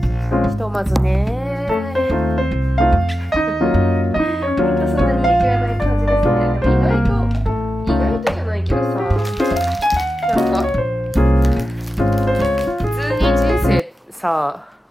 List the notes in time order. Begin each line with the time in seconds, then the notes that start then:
Already playing: F4 F5
0.03 A#1
0.31 G#3 C4 C#4 F4
0.44 G#1
0.86 C2
1.27 A#1
1.68 F2 A3 A4
1.95 C4 C5
2.10 D#2 A3 C4 D#4 F4
2.38 C4 C5
2.51 C2
2.78 A3 C4 D#4 F4 F5
2.92 F2
3.32 D#2 D#5
3.36 D#4
3.61 F#3 A#3 C#4 F4
3.74 F#2
4.14 F2 D#5
4.19 D#4
4.42 C#5
4.47 C#4
4.57 D#2 F#3 A#3 C#4 F4
4.97 A#1 G#3 C4 C#4 F4 C#5
5.24 F5
5.29 F4
5.40 G#1
5.80 G1 D5
5.85 D4
6.08 D5
6.12 D4
6.23 B1 G#3 B3 D4 F4
6.62 C2 A#3 C5
6.66 C4 D#4 F#4
6.90 A#3 A#4
7.05 G#1
7.46 A1 A3 A4
7.87 C#2 A3 C#4 D#4 F4
8.15 muted upright bass stroke
8.29 F2
8.70 A#2 C4 C#4 F4 G#4
8.99 G4
9.10 G#2
9.16 G#4
9.37 C4 C#4 F4 G#4 C5, muted upright bass stroke
9.51 F2 E5
9.56 F5
9.78 G#5, muted upright bass stroke
9.92 D#2
9.96 F#5
10.23 F5
10.33 C#2 A#3 C#4 F4 F#4
10.38 D#5
10.64 C#5
10.74 A#1 C5
11.15 C2 A#3 C#4 F4 G#4
11.56 A#1
11.98 G#1 G#3 C4 C#4 F4
12.27 C5
12.39 C#2 C#5
12.67 F4, muted upright bass stroke
12.80 A1
12.84 G#4
13.10 C5
13.20 A#1 G#3 C4 C#4 F4 C#5
13.50 G#4
13.62 C2 G#3 C4 C#4 F4